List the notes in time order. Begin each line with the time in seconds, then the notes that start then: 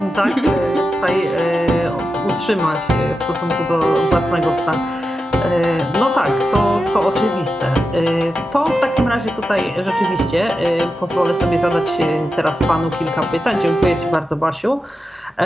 Already playing: D4
0.15 C3 G3, frame drum
0.31 C3 G3
0.45 G3 D4 G4, frame drum
0.60 G4
0.76 G3 D4, frame drum
0.92 G3 D4
1.07 G3 D4 G4, frame drum
1.36 G3 D4 F4, frame drum
1.53 G3 D4
1.67 G3 D4 F4, frame drum
1.99 G3 D4, frame drum
2.14 G3 D4
2.29 G3 D4, frame drum
2.59 G3 D4, frame drum
2.75 G3 D4
2.89 F3 C4, frame drum
3.20 F3 C4, frame drum
3.35 F3 C4
3.50 F3 C4, frame drum
3.81 F3 C4 G4, frame drum
3.95 F3 C4
4.11 F3 C4 F4, frame drum
4.24 F4
4.42 F3 C4
4.58 F3 C4
4.70 F3 C4, frame drum
5.03 F3 C4
5.18 F3 C4
5.33 F3 C4, frame drum
5.63 F3 C4, frame drum
5.79 F3 C4
5.94 F3 C4, frame drum
6.24 F3 C4 G4, frame drum
6.40 F3 C4
6.55 F3 C4 F4, frame drum
6.72 G4
6.85 F3 C4, frame drum
7.01 F3 C4
7.15 F3 C4 F4, frame drum
7.46 F3 C4, frame drum
7.60 F3 C4
7.75 C3 G3, frame drum
8.06 C3 G3, frame drum
8.21 C3 G3
8.35 C3 G3, frame drum
8.66 C3 G3 C5, frame drum
8.82 C3 G3
8.97 C3 G3, frame drum
9.27 C3 G3, frame drum
9.42 C3 G3
9.57 C3 G3, frame drum
9.88 C3 G3 A#4
10.04 C3 G3
10.19 C3 G3, frame drum
10.49 C3 G3, frame drum
10.65 C3 G3
10.79 C3 G3, frame drum
11.10 C3 G3 G4, frame drum
11.25 C3 G3
11.40 C3 G3 F4, frame drum
11.70 C3 G3 G4, frame drum
11.86 C3 G3 F4
12.00 C3 G3, frame drum
12.32 C3 G3, frame drum
12.47 C3 G3
12.61 F3 C4, frame drum
12.92 F3 C4, frame drum
13.06 F3 C4
13.22 F3 C4, frame drum
13.52 F3 C4 G4, frame drum
13.67 F3 C4
13.82 F3 C4 F4, frame drum
14.00 F4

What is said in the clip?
tak, e, tutaj e, utrzymać e, w stosunku do własnego psa. No tak, to, to oczywiste. To w takim razie tutaj rzeczywiście pozwolę sobie zadać teraz panu kilka pytań. Dziękuję ci bardzo, Basiu.